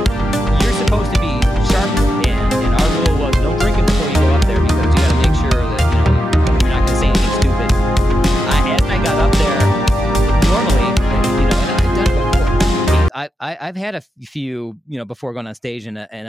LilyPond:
<<
  \new Staff \with { instrumentName = "Analog synth pad" } { \time 4/4 \key f \dorian \tempo 4 = 110 r1 | r1 | r1 | <f' c'' aes'' c'''>1 |
<g' d'' bes'' d'''>1 | <f' c'' aes'' c'''>2.~ <f' c'' aes'' c'''>8 <f' ees'' g'' bes''>8 | }
  \new Staff \with { instrumentName = "Synth pluck" } { \time 4/4 \key f \dorian bes8 d'8 g'8 bes'8 d''8 g''8 bes8 d'8 | aes8 c'8 f'8 aes'8 c''8 f''8 aes8 ees'8 | g8 ees'8 f'8 g'8 ees''8 f''8 g8 ees'8 | r1 |
r1 | aes8 c'8 f'8 aes'8 c''8 f''8 aes8 ees'8 | }
  \new Staff \with { instrumentName = "Analog polysynth" } { \time 4/4 \key f \dorian <g bes d' g'>1 | <aes c' f' aes'>2.~ <aes c' f' aes'>8 <bes ees' f' g'>8~ | <bes ees' f' g'>1 | <aes c' f' aes'>1 |
<g bes d' g'>1 | <aes c' f' aes'>2.~ <aes c' f' aes'>8 <bes ees' f' g'>8 | }
  \new Staff \with { instrumentName = "FM bass" } { \clef bass \time 4/4 \key f \dorian g,,16 g,,16 r16 g,,16 g,,16 r16 g,16 r16 g,,16 r16 g,,16 g,,16 g,,16 r16 g,,16 r16 | f,,16 f,,16 r16 f,,16 f,,16 r16 f,16 r16 f,,16 r16 f,,16 f,,16 f,,16 r16 ees,8~ | ees,16 ees,16 r16 ees,16 ees,16 r16 ees16 r16 ees,16 r16 ees,16 ees,16 ees,16 r16 ees,16 r16 | f,,16 f,,16 r16 f,,16 f,,16 r16 f,16 r16 f,,16 r16 f,,16 f,,16 f,,16 r16 f,,16 r16 |
g,,16 g,,16 r16 g,,16 g,,16 r16 g,16 r16 g,,16 r16 g,,16 g,,16 g,,16 r16 g,,16 r16 | f,,16 f,,16 r16 f,,16 f,,16 r16 f,16 r16 f,,16 r16 f,,16 f,,16 f,,16 r16 ees,8 | }
  \new DrumStaff \with { instrumentName = "Drums" } \drummode { \time 4/4 <hh bd>8 hh8 <hh sn>8 <hh bd>8 <hh bd>8 <hh bd>8 <hh sn>8 hh8 | <hh bd>8 hh8 <hh sn>8 <hh bd>8 <hh bd>8 hh8 <hh sn>8 hh8 | <hh bd>8 <hh toml>8 <hh sn>16 toml16 <hh bd>8 <hh bd>8 hh8 tommh8 toml16 tomfh16 | <hh bd>8 hh8 <hh sn>8 <hh bd>8 <hh bd>8 <hh bd>8 <hh sn>8 hh8 |
<hh bd>8 hh8 <hh sn>8 hh8 <hh bd>8 hh8 <hh sn>8 hh8 | <hh bd>8 hh8 <hh sn>8 <hh bd>8 <hh bd>8 <hh bd>8 <hh sn>8 hh8 | }
>>